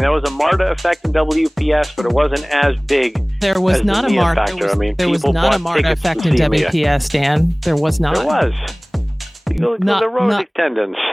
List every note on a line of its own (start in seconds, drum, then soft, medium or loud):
0.00 kick loud
0.00 shaker soft
0.26 open hi-hat medium
0.26 shaker medium
0.40 shaker soft
0.52 kick loud
0.52 shaker soft
0.78 open hi-hat medium
0.78 shaker medium
0.93 shaker soft
1.05 kick loud
1.05 shaker soft
1.31 open hi-hat medium
1.31 shaker medium
1.45 shaker soft
1.57 kick loud
1.57 shaker soft
1.84 open hi-hat medium
1.84 shaker medium
1.98 high tom medium
1.98 shaker soft
2.10 kick loud
2.10 shaker soft
2.36 open hi-hat medium
2.36 shaker medium
2.51 shaker soft
2.63 kick loud
2.63 shaker soft
2.89 open hi-hat medium
2.89 shaker medium
3.03 shaker soft
3.15 kick loud
3.15 shaker soft
3.42 open hi-hat medium
3.42 shaker medium
3.56 shaker soft
3.68 kick loud
3.68 shaker soft
3.94 open hi-hat medium
3.94 shaker medium
4.08 high tom medium
4.08 shaker soft
4.21 kick loud
4.21 shaker soft
4.47 open hi-hat medium
4.47 shaker medium
4.61 shaker soft
4.73 kick loud
4.73 shaker soft
5.00 open hi-hat medium
5.00 shaker medium
5.14 shaker soft
5.26 kick loud
5.26 shaker soft
5.52 open hi-hat medium
5.52 shaker medium
5.66 shaker soft
5.78 kick loud
5.78 shaker soft
6.05 open hi-hat medium
6.05 shaker medium
6.19 high tom medium
6.19 shaker soft
6.31 kick loud
6.31 shaker soft
6.57 open hi-hat medium
6.57 shaker medium
6.72 shaker soft
6.84 kick loud
6.84 shaker soft
7.10 open hi-hat medium
7.10 shaker medium
7.24 shaker soft
7.36 kick loud
7.36 shaker soft
7.63 open hi-hat medium
7.63 shaker medium
7.77 shaker soft
7.89 kick loud
7.89 shaker soft
8.15 open hi-hat medium
8.15 shaker medium
8.29 high tom medium
8.29 shaker soft
8.42 kick loud
8.42 shaker soft
8.68 open hi-hat medium
8.68 shaker medium
8.82 shaker soft
8.94 kick loud
8.94 shaker soft
9.20 open hi-hat medium
9.20 shaker medium
9.35 shaker soft
9.47 kick loud
9.47 shaker soft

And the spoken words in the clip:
There was a Marta effect in WPS, but it wasn't as big. There was not the a Marta. Factor. There was, I mean, there was not a Marta effect in WPS, Dan. There was not. There was. Not, the road not, attendance.